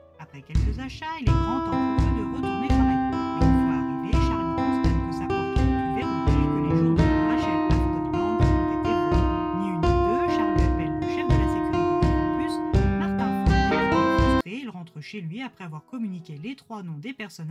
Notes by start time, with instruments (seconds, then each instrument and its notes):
0.55 kick
1.27 steel-string acoustic guitar C3 E4, kick
1.72 steel-string acoustic guitar C4
1.98 steel-string acoustic guitar E3, kick
2.43 steel-string acoustic guitar G4
2.69 steel-string acoustic guitar G2 C4, kick
3.12 steel-string acoustic guitar E4
3.41 steel-string acoustic guitar E3 C4, kick
4.13 steel-string acoustic guitar C3 E4, kick
4.58 steel-string acoustic guitar C4
4.84 steel-string acoustic guitar E3, kick
5.30 steel-string acoustic guitar G4
5.56 steel-string acoustic guitar G2 C4, kick
6.02 steel-string acoustic guitar E4
6.27 steel-string acoustic guitar D3, kick
6.70 steel-string acoustic guitar E3
6.96 steel-string acoustic guitar F2 F3 A3 D#4 F4, kick
7.43 steel-string acoustic guitar D#4
7.70 steel-string acoustic guitar F3, kick
8.13 steel-string acoustic guitar F4
8.40 steel-string acoustic guitar C3 D#4, kick
8.85 steel-string acoustic guitar F4
9.12 steel-string acoustic guitar F3 D#4, kick
9.83 steel-string acoustic guitar F2 F4, kick
10.28 steel-string acoustic guitar D#4
10.56 steel-string acoustic guitar F3, kick
11.02 steel-string acoustic guitar F4
11.29 steel-string acoustic guitar C3 D#4, kick
11.73 steel-string acoustic guitar F4
12.02 steel-string acoustic guitar F3 D#4, kick
12.73 steel-string acoustic guitar C3 G3, kick
13.19 steel-string acoustic guitar C4
13.46 steel-string acoustic guitar E3, harmonica G4, kick
13.71 harmonica D#4 G4 A#4
13.92 steel-string acoustic guitar E4, harmonica C5
14.19 steel-string acoustic guitar G2 C4, kick